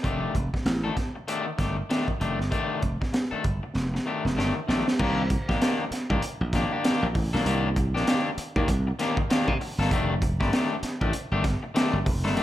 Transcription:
0.03 slap bass F1, clean electric guitar D#3 A3 D4 G4, kick, closed hi-hat
0.35 slap bass F1, kick, closed hi-hat
0.54 muted clean electric guitar stroke, kick, snare
0.65 slap bass A1, muted clean electric guitar stroke, snare, closed hi-hat
0.84 clean electric guitar D#3 A3 D4 A4
0.96 muted clean electric guitar stroke, kick, snare, closed hi-hat
1.16 muted clean electric guitar stroke
1.28 clean electric guitar D#3 A3 D4 G4, closed hi-hat
1.46 muted clean electric guitar stroke
1.58 slap bass G1, clean electric guitar D#3 A3 D4 G4, kick, snare, closed hi-hat
1.78 muted clean electric guitar stroke
1.90 clean electric guitar D#3 A3 D4 G4, snare, closed hi-hat
2.08 muted clean electric guitar stroke, kick
2.20 slap bass F1, clean electric guitar D#3 A3 D4 G4, closed hi-hat
2.39 slap bass G1, muted clean electric guitar stroke, snare
2.51 clean electric guitar D#3 A3 D4 G4, kick, closed hi-hat
2.82 slap bass F1, kick, closed hi-hat
3.01 muted clean electric guitar stroke, kick, snare
3.13 muted clean electric guitar stroke, snare, closed hi-hat
3.31 clean electric guitar D#3 A3 D4 A4, muted slap bass stroke
3.44 slap bass G1, muted clean electric guitar stroke, kick, closed hi-hat
3.63 muted clean electric guitar stroke
3.75 slap bass F1, snare
3.94 muted clean electric guitar stroke, snare
4.06 clean electric guitar D#3 A3 D4 G4
4.25 slap bass F1, muted clean electric guitar stroke, snare
4.37 slap bass G1, clean electric guitar D#3 A3 D4 G4, snare
4.56 muted clean electric guitar stroke
4.68 slap bass A#1, clean electric guitar D#3 A3 D4 G4, snare
4.87 muted clean electric guitar stroke, snare
4.99 slap bass C2, clean electric guitar D#3 A#3 D4 G4, kick, crash
5.30 muted clean electric guitar stroke, kick, closed hi-hat
5.49 slap bass A#1, clean electric guitar D#3 A#3 D4 G4, kick, snare
5.61 clean electric guitar D#3 A#3 D4 G4, snare, closed hi-hat
5.91 muted slap bass stroke, muted clean electric guitar stroke, snare, closed hi-hat
6.10 slap bass C2, clean electric guitar D#3 A#3 D4 G4, kick
6.22 muted slap bass stroke, muted clean electric guitar stroke, closed hi-hat
6.41 slap bass A#1, muted clean electric guitar stroke
6.53 clean electric guitar D#3 A#3 D4 G4, kick, snare, closed hi-hat
6.72 clean electric guitar D#3 A#3 D4 G4
6.84 clean electric guitar D#3 A#3 D4 G4, snare, closed hi-hat
7.03 slap bass A#1
7.15 slap bass A1, muted clean electric guitar stroke, kick, open hi-hat
7.33 slap bass A#1, clean electric guitar D#3 A#3 D4 A4, snare
7.45 slap bass C2, clean electric guitar D#3 A#3 D4 G4, closed hi-hat
7.76 muted clean electric guitar stroke, kick, closed hi-hat
7.94 slap bass A#1, clean electric guitar D#3 A#3 D4 G4, snare
8.07 clean electric guitar D#3 A#3 D4 G4, snare, closed hi-hat
8.38 muted slap bass stroke, muted clean electric guitar stroke, closed hi-hat
8.56 slap bass D#2, clean electric guitar D#3 A#3 D4 G4, kick
8.68 slap bass C2, muted clean electric guitar stroke, kick, closed hi-hat
8.87 muted clean electric guitar stroke
8.99 clean electric guitar D#3 A#3 D4 G4, snare, closed hi-hat
9.17 muted clean electric guitar stroke, kick
9.30 clean electric guitar D#3 A#3 D4 G4, snare, closed hi-hat
9.48 slap bass C3, kick
9.61 muted clean electric guitar stroke, open hi-hat
9.78 slap bass G1, clean electric guitar D#3 A#3 D4 A4, snare
9.91 slap bass F1, clean electric guitar D#3 A3 D4 G4, kick, closed hi-hat
10.22 muted clean electric guitar stroke, kick, closed hi-hat
10.40 slap bass G1, clean electric guitar D#3 A3 D4 G4, kick, snare
10.52 clean electric guitar D#3 A3 D4 G4, snare, closed hi-hat
10.83 muted slap bass stroke, muted clean electric guitar stroke, snare, closed hi-hat
11.01 slap bass A1, clean electric guitar D#3 A3 D4 G4, kick
11.13 muted clean electric guitar stroke, muted slap bass stroke, closed hi-hat
11.32 slap bass G1, clean electric guitar D#3 A3 D4 G4
11.44 muted clean electric guitar stroke, kick, snare, closed hi-hat
11.63 muted clean electric guitar stroke
11.75 clean electric guitar D#3 A3 D4 G4, snare, closed hi-hat
11.93 slap bass G1
12.05 slap bass F1, muted clean electric guitar stroke, kick, open hi-hat
12.24 slap bass G1, clean electric guitar D#3 A3 D4 A4, snare
12.36 slap bass F1, clean electric guitar D#3 A3 D4 G4, closed hi-hat

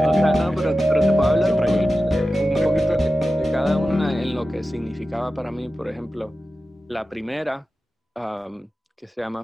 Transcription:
Already playing: fingered electric bass D#2, nylon-string guitar D#3, vibraphone D#5 F5 G5
0.12 nylon-string guitar G3 D4 F4, kick, snare
0.34 fingered electric bass D#2, nylon-string guitar D#3, kick, cross-stick, snare
0.56 vibraphone C#5, snare
0.79 vibraphone D#5, cross-stick, snare
1.00 nylon-string guitar G3 D4 F4, kick, snare
1.22 fingered electric bass A#1, nylon-string guitar A#2, kick, snare
1.44 snare
1.67 fingered electric bass A#1, nylon-string guitar G3 D4 F4, cross-stick, snare
1.89 kick, snare
2.10 fingered electric bass G#1, nylon-string guitar G#3 D#4 F4 B4, kick, snare
2.33 vibraphone C#5, snare
2.55 nylon-string guitar D#4 F4 B4, vibraphone D#5, cross-stick, snare
2.77 kick, snare
2.99 fingered electric bass D#2, nylon-string guitar D#3, kick, snare
3.21 nylon-string guitar D#4 F4 B4, cross-stick, snare
3.43 fingered electric bass D#2, snare
3.65 nylon-string guitar G3 D4 F4, kick, snare
3.86 fingered electric bass D#2, nylon-string guitar D#3 G3
3.91 nylon-string guitar D4 F4

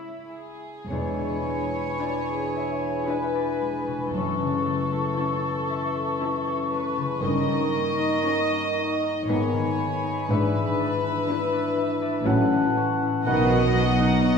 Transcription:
Already playing: harp C#3 G#3 E4 C#5, viola section G#3 C#4, cello section E4, violin section G#4
0.28 violin section G#4
0.90 double bass section E1, harp E2, cello section E2, bassoon E3, french horn section G#3 D4, clarinet D4, violin section C#5, cor anglais G#5, flute B5
1.19 harp B2
1.47 harp G#3
1.74 harp E4
2.01 viola section D4 E4, harp D5, violin section G#5
2.28 harp G#4
2.56 harp E5
2.83 harp G#4
3.07 viola section D4 E4, violin section B4 G#5, harp E5
3.35 harp D5
3.61 harp G#3
3.87 harp B2
4.12 double bass section F#1, harp F#2, cello section F#2, french horn section E3 C#4, clarinet C#4, violin section A4, cor anglais A5, flute C#6
4.40 harp C#3
4.66 harp A3
4.92 harp E4
5.17 viola section C#4 E4, harp C#5, violin section A5
5.44 harp A4
5.70 harp E5
5.96 harp A4
6.21 viola section C#4 E4, harp E5, violin section A5
6.47 harp C#5
6.71 harp A3, violin section B4
6.97 harp C#3
7.21 double bass section G1, cello section G2, harp G2, bassoon D#3, french horn section D#3 C#4, clarinet D#4, cor anglais A#4, violin section D#5
7.48 harp G3
7.74 harp A#3
7.99 harp D#4
8.25 viola section C#4 D#4, harp C#5, violin section A#5
8.51 harp A#4
8.77 harp D#5
9.02 harp A#4
9.26 double bass section G#1, harp G#2, cello section G#2, french horn section D#3 B3, viola section B3 D#4, violin section C#5 B5, cor anglais G#5, flute B5
9.53 harp D#3
9.78 harp B3
10.04 harp D#4
10.27 double bass section G#1, harp G#2, cello section G#2, french horn section E3 D4, bassoon E3, clarinet D4, violin section B4, cor anglais E5
10.55 harp G#3
10.80 harp D4
11.05 harp E4
11.28 viola section D4 E4, harp B4, violin section B5
11.52 harp D5
11.77 harp E5
12.02 harp D5
12.24 double bass section A1, cello section A2, harp A2, french horn section F#3 C#4, clarinet C#4, viola section C#4 E4, cor anglais F#5, violin section F#5, flute A5
12.52 harp E3
12.77 harp C#4
13.02 harp E4
13.26 double bass section B1, cello section B2, harp B2, bassoon D#3, viola section D#3 B3, french horn section F#3 D#4, clarinet B3, violin section D#5 F#5, cor anglais F#5, flute B5
13.52 harp F#3, viola section F#3
13.76 viola section B3, harp B3
14.00 viola section D#4, harp D#4
14.23 viola section B3, harp F#4, violin section D#5

